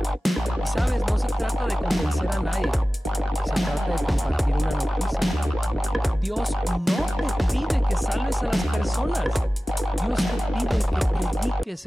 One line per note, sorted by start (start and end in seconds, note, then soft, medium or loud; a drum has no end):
0.00 0.14 G1 loud
0.05 closed hi-hat medium
0.25 snare loud
0.25 closed hi-hat medium
0.36 0.55 A#1 loud
0.36 cross-stick medium
0.46 closed hi-hat medium
0.57 0.76 G1 loud
0.67 closed hi-hat medium
0.78 1.06 G1 loud
0.78 kick loud
0.78 snare soft
0.87 kick medium
0.87 open hi-hat medium
1.08 1.38 G1 loud
1.08 kick loud
1.08 closed hi-hat medium
1.29 closed hi-hat soft
1.40 1.79 G1 loud
1.40 closed hi-hat soft
1.49 closed hi-hat medium
1.70 closed hi-hat medium
1.81 2.00 F1 loud
1.91 snare loud
1.91 closed hi-hat medium
2.02 2.21 D2 loud
2.11 closed hi-hat soft
2.22 2.41 A1 loud
2.32 closed hi-hat medium
2.43 2.62 G1 loud
2.53 open hi-hat medium
2.64 2.83 A1 medium
2.64 cross-stick medium
2.73 kick loud
2.73 closed hi-hat medium
2.94 closed hi-hat soft
3.05 3.45 G1 loud
3.05 closed hi-hat soft
3.15 closed hi-hat medium
3.36 closed hi-hat medium
3.47 4.04 G1 loud
3.56 snare loud
3.56 closed hi-hat medium
3.67 cross-stick medium
3.77 closed hi-hat medium
3.98 closed hi-hat medium
4.04 4.28 F#1 loud
4.09 kick loud
4.09 snare soft
4.18 open hi-hat medium
4.29 4.37 D2 loud
4.39 4.69 G1 loud
4.39 kick loud
4.39 closed hi-hat medium
4.60 closed hi-hat medium
4.71 5.10 G1 loud
4.71 closed hi-hat soft
4.80 closed hi-hat medium
5.01 closed hi-hat medium
5.12 5.31 F1 loud
5.22 snare loud
5.22 closed hi-hat medium
5.33 5.52 D2 loud
5.43 closed hi-hat medium
5.53 5.72 A1 loud
5.63 closed hi-hat medium
5.74 5.93 G1 loud
5.84 open hi-hat medium
5.95 6.14 A1 loud
5.95 cross-stick medium
6.05 kick loud
6.05 closed hi-hat medium
6.25 closed hi-hat medium
6.36 6.76 G1 loud
6.36 closed hi-hat soft
6.46 closed hi-hat medium
6.67 closed hi-hat medium
6.87 snare loud
6.87 closed hi-hat medium
6.98 7.38 G1 loud
6.98 cross-stick medium
7.08 closed hi-hat medium
7.19 cross-stick medium
7.29 closed hi-hat medium
7.40 7.59 G1 loud
7.40 kick loud
7.40 snare soft
7.49 kick medium
7.49 open hi-hat loud
7.60 7.68 G1 loud
7.70 8.00 G1 loud
7.70 kick loud
7.70 closed hi-hat medium
7.91 closed hi-hat medium
8.02 8.41 G1 loud
8.02 closed hi-hat soft
8.12 closed hi-hat medium
8.32 closed hi-hat medium
8.43 8.62 F1 loud
8.53 snare loud
8.53 closed hi-hat medium
8.64 8.83 D2 loud
8.74 closed hi-hat medium
8.85 9.03 A1 loud
8.94 closed hi-hat medium
9.05 9.24 G1 loud
9.15 open hi-hat loud
9.26 9.45 A1 medium
9.26 cross-stick medium
9.36 kick loud
9.36 closed hi-hat medium
9.56 closed hi-hat medium
9.67 10.07 G1 loud
9.67 closed hi-hat soft
9.77 closed hi-hat medium
9.98 closed hi-hat medium
10.09 10.90 G1 loud
10.18 snare loud
10.18 closed hi-hat medium
10.29 cross-stick medium
10.39 closed hi-hat medium
10.60 closed hi-hat medium
10.71 kick loud
10.71 snare soft
10.81 open hi-hat loud
10.92 11.00 D2 loud
11.01 11.31 G1 loud
11.01 kick loud
11.01 closed hi-hat medium
11.22 closed hi-hat medium
11.33 11.63 G1 loud
11.33 closed hi-hat soft
11.42 closed hi-hat medium